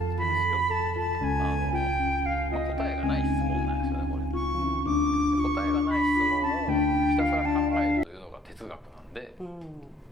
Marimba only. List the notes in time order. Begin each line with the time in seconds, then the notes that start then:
Already playing: A4
0.18 F4
0.70 A4
0.96 F4
1.21 C#4
1.73 F4
1.99 C#4
2.51 F4
2.77 C#4
3.03 C#4
3.55 F4
3.80 C#4
4.33 F4
4.59 C#4
4.86 D4
5.38 F4
5.64 D4
6.16 F4
6.42 C#4
6.67 D4
7.19 F4
7.45 D4
7.97 F4